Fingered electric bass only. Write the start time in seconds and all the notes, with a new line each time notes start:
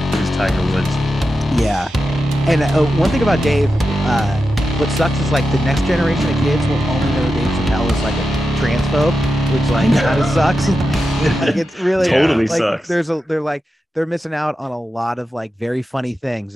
Already playing: F#1
0.48 C#1
1.22 D1
1.95 C#1
3.05 E1
3.43 C#1
3.80 G1
4.18 C#1
4.57 C#1
5.77 F#1
6.18 D1
7.46 F#1
7.90 C#1
10.94 C#1